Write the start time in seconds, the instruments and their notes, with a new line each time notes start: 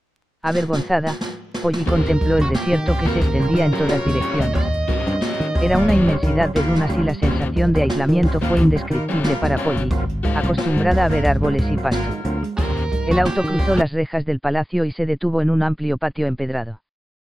0.54 snare
0.73 snare
1.07 snare
1.21 snare
1.54 snare
1.73 snare
1.86 picked electric bass D#2, tonewheel organ G3 C4 C#4 F4, clean electric guitar A#3, overdriven electric guitar C#4 G4 C5, lead electric guitar A#4, kick, closed hi-hat
2.06 closed hi-hat
2.21 tonewheel organ D#3, clean electric guitar G3, kick, closed hi-hat
2.39 picked electric bass D#2, tonewheel organ G3 C4 C#4 F4, lead electric guitar F#4, muted clean electric guitar stroke, closed hi-hat
2.54 clean electric guitar A#3, tonewheel organ C#4 F4, lead electric guitar G4, muted picked electric bass stroke, snare
2.72 picked electric bass D#3, tonewheel organ D#3, muted clean electric guitar stroke, closed hi-hat
2.87 tonewheel organ G3 C4 C#4 F4, kick, open hi-hat
3.05 picked electric bass D#2, horn section G3 F4 A#4, clean electric guitar A#3, overdriven electric guitar C#4 G4 C5, lead electric guitar A#4, closed hi-hat
3.21 picked electric bass D#2, kick, closed hi-hat
3.39 tonewheel organ G3 C4 C#4 F4, clean electric guitar G3, closed hi-hat
3.53 picked electric bass D#3, tonewheel organ D#3, horn section G3 F4 A#4, lead electric guitar A#4, muted clean electric guitar stroke, closed hi-hat
3.72 clean electric guitar F#3, tonewheel organ G3 C4 C#4 F4, overdriven electric guitar C#4 G4 C#5, closed hi-hat
3.87 horn section G3 F4 A#4, tonewheel organ C#4 F4, lead electric guitar C#5, muted picked electric bass stroke, snare
4.06 picked electric bass D#2, tonewheel organ D#3, clean electric guitar G3, snare, closed hi-hat
4.21 tonewheel organ G3 C4 C#4 F4, overdriven electric guitar C#4 G4 C#5, closed hi-hat
4.39 picked electric bass D2, clean electric guitar G3, lead electric guitar D#5, closed hi-hat
4.54 picked electric bass D#2, tonewheel organ G3 C4 C#4 F4, clean electric guitar A#3, lead electric guitar D#5, kick, closed hi-hat
4.73 closed hi-hat
4.88 tonewheel organ D#3, clean electric guitar G3, overdriven electric guitar C#4 G4 C5, kick, closed hi-hat
5.07 picked electric bass G2, tonewheel organ G3 C4 C#4 F4, muted clean electric guitar stroke, closed hi-hat
5.21 clean electric guitar A#3, overdriven electric guitar C#4 G4 C#5, tonewheel organ C#4 F4, muted picked electric bass stroke, snare
5.40 picked electric bass D#3, tonewheel organ D#3, muted clean electric guitar stroke, closed hi-hat
5.54 tonewheel organ G3 C4 C#4 F4, kick, open hi-hat
5.74 picked electric bass D#2, horn section G3 F4 A#4, clean electric guitar A#3, closed hi-hat
5.82 lead electric guitar C#5
5.88 picked electric bass D#2, overdriven electric guitar C#4 G4 C5, kick, closed hi-hat
6.07 tonewheel organ G3 C4 C#4 F4, clean electric guitar G3, closed hi-hat
6.22 tonewheel organ D#3, picked electric bass D#3, horn section G3 F4 A#4, muted clean electric guitar stroke, kick, closed hi-hat
6.41 clean electric guitar F#3, tonewheel organ G3 C4 C#4 F4, closed hi-hat
6.55 picked electric bass D#2, horn section G3 F4 A#4, tonewheel organ C#4 F4, snare
6.74 tonewheel organ D#3, clean electric guitar G3, snare, closed hi-hat
6.89 picked electric bass D2, tonewheel organ G3 C4 C#4 F4, muted clean electric guitar stroke, closed hi-hat
7.08 clean electric guitar G3, closed hi-hat
7.22 picked electric bass D#2, tonewheel organ G3 C4 C#4 F4, clean electric guitar A#3, overdriven electric guitar C#4 G4 C5, kick, closed hi-hat
7.41 closed hi-hat
7.56 tonewheel organ D#3, clean electric guitar G3, kick, closed hi-hat
7.75 picked electric bass D#2, tonewheel organ G3 C4 C#4 F4, muted clean electric guitar stroke, closed hi-hat
7.90 clean electric guitar A#3, tonewheel organ C#4 F4, muted picked electric bass stroke, snare
8.08 picked electric bass D#3, tonewheel organ D#3, muted clean electric guitar stroke, closed hi-hat
8.23 tonewheel organ G3 C4 C#4 F4, kick, open hi-hat
8.41 picked electric bass D#2, horn section G3 F4 A#4, clean electric guitar A#3, overdriven electric guitar C#4 G4 C5, closed hi-hat
8.56 picked electric bass D#2, kick, closed hi-hat
8.76 clean electric guitar G3, tonewheel organ G3 C4 C#4 F4, closed hi-hat
8.90 picked electric bass D#3, tonewheel organ D#3, horn section G3 F4 A#4, muted clean electric guitar stroke, closed hi-hat
9.09 clean electric guitar F#3, tonewheel organ G3 C4 C#4 F4, overdriven electric guitar C#4 G4 C#5, closed hi-hat
9.24 horn section G3 F4 A#4, tonewheel organ C#4 F4, muted picked electric bass stroke, snare
9.42 picked electric bass D#2, tonewheel organ D#3, clean electric guitar G3, snare, closed hi-hat
9.57 tonewheel organ G3 C4 C#4 F4, overdriven electric guitar C#4 G4 C#5, muted clean electric guitar stroke, closed hi-hat
9.76 picked electric bass G1, clean electric guitar G3, closed hi-hat
9.91 picked electric bass G#1, tonewheel organ F#3 A#3 C4 F4, clean electric guitar A#3, kick, closed hi-hat
10.09 closed hi-hat
10.23 tonewheel organ G#2 D#3, clean electric guitar G#3, overdriven electric guitar F#4 C5 F5, kick, closed hi-hat
10.43 picked electric bass C2, tonewheel organ F#3 A#3 C4 F4, muted clean electric guitar stroke, closed hi-hat
10.58 clean electric guitar A#3, tonewheel organ C4 F4, overdriven electric guitar F#4 C5 F#5, muted picked electric bass stroke, snare
10.76 picked electric bass G#2, tonewheel organ G#2 D#3, muted clean electric guitar stroke, closed hi-hat
10.91 tonewheel organ F#3 A#3 C4 F4, kick, open hi-hat
11.09 picked electric bass G#1, horn section F#3 F4 A#4, clean electric guitar A#3, closed hi-hat
11.24 picked electric bass G#1, kick, closed hi-hat
11.43 tonewheel organ F#3 A#3 C4 F4, clean electric guitar G#3, closed hi-hat
11.58 picked electric bass G#2, tonewheel organ G#2 D#3, horn section F#3 F4 A#4, muted clean electric guitar stroke, kick, closed hi-hat
11.75 clean electric guitar F#3, tonewheel organ F#3 A#3 C4 F4, closed hi-hat
11.91 picked electric bass G#1, horn section F#3 F4 A#4, tonewheel organ C4 F4, snare
12.09 tonewheel organ G#2 D#3, clean electric guitar G#3, closed hi-hat
12.24 picked electric bass D2, tonewheel organ F#3 A#3 C4 F4, muted clean electric guitar stroke, closed hi-hat
12.43 clean electric guitar G#3, closed hi-hat
12.58 picked electric bass D#2, tonewheel organ G3 C4 C#4 F4, clean electric guitar A#3, overdriven electric guitar C#4 G4 C5, lead electric guitar A#4, kick, closed hi-hat
12.77 closed hi-hat
12.92 tonewheel organ D#3, clean electric guitar G3, kick, closed hi-hat
13.10 picked electric bass D#2, tonewheel organ G3 C4 C#4 F4, lead electric guitar F#4, muted clean electric guitar stroke, closed hi-hat
13.25 clean electric guitar A#3, tonewheel organ C#4 F4, lead electric guitar G4, muted picked electric bass stroke, snare
13.44 picked electric bass D#3, tonewheel organ D#3, muted clean electric guitar stroke, closed hi-hat
13.59 tonewheel organ G3 C4 C#4 F4, kick, open hi-hat
13.77 picked electric bass D#2, horn section G3 F4 A#4, clean electric guitar A#3, overdriven electric guitar G4 C5, lead electric guitar A#4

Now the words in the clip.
Avergonzada, Polly contempló el desierto que se extendía en todas direcciones. Era una inmensidad de dunas y la sensación de aislamiento fue indescriptible para Polly, acostumbrada a ver árboles y pasto. El auto cruzó las rejas del palacio y se detuvo en un amplio patio empedrado.